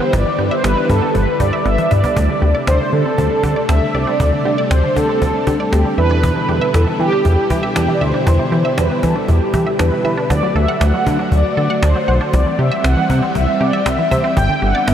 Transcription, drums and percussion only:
0.13 cajon bass
0.39 cajon slap
0.64 cajon slap
0.90 cajon bass
1.15 cajon bass
1.40 cajon bass
1.66 cajon slap
1.78 cajon slap
1.91 cajon bass
2.04 cajon bass
2.17 cajon bass
2.42 cajon slap
2.67 cajon slap
2.93 cajon slap
3.18 cajon bass
3.43 cajon bass
3.69 cajon slap
3.95 cajon slap
4.20 cajon bass
4.45 cajon slap
4.71 cajon slap
4.96 cajon bass
5.22 cajon bass
5.47 cajon bass
5.73 cajon slap
5.98 cajon slap
6.23 cajon bass
6.49 cajon slap
6.74 cajon slap
7.00 cajon slap
7.25 cajon bass
7.50 cajon bass
7.76 cajon slap
8.01 cajon slap
8.27 cajon bass
8.52 cajon slap
8.78 cajon slap
9.03 cajon bass
9.28 cajon bass
9.54 cajon bass
9.79 cajon slap
10.05 cajon slap
10.30 cajon bass
10.43 cajon slap
10.55 cajon slap
10.68 cajon slap
10.81 cajon slap
10.94 cajon slap
11.07 cajon bass
11.19 cajon slap
11.32 cajon bass
11.45 cajon slap
11.57 cajon slap
11.70 cajon slap
11.83 cajon slap
11.95 cajon slap
12.08 cajon slap
12.21 cajon slap
12.33 cajon bass
12.46 cajon slap
12.59 cajon slap
12.72 cajon slap
12.84 cajon slap
12.97 cajon slap
13.10 cajon bass
13.22 cajon slap
13.35 cajon bass
13.48 cajon slap
13.61 cajon slap
13.73 cajon slap
13.86 cajon slap
13.99 cajon slap
14.11 cajon bass
14.24 cajon slap
14.37 cajon bass
14.50 cajon slap
14.62 cajon slap
14.75 cajon slap
14.88 cajon slap

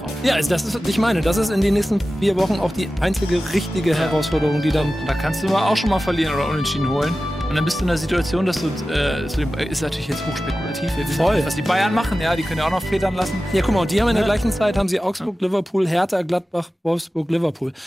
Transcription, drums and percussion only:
0.08 closed hi-hat
0.46 closed hi-hat
0.67 snare
0.84 snare, closed hi-hat
1.23 kick, closed hi-hat
1.62 kick, closed hi-hat
2.00 kick, closed hi-hat
2.39 snare, closed hi-hat
2.78 closed hi-hat
2.97 kick
3.16 kick, crash
3.93 snare, open hi-hat
4.32 kick
4.70 kick, open hi-hat
5.09 kick
5.47 snare, open hi-hat
5.86 kick
6.24 open hi-hat
7.02 snare, open hi-hat
7.41 kick
7.79 kick, open hi-hat
8.18 kick
8.56 snare, open hi-hat
8.95 kick
9.34 kick, open hi-hat
10.11 snare, open hi-hat
10.50 kick
10.88 kick, open hi-hat
11.27 kick
11.65 snare, open hi-hat
12.05 kick
12.43 open hi-hat
13.21 snare, open hi-hat
13.60 kick
13.98 kick, open hi-hat
14.37 kick
14.76 kick

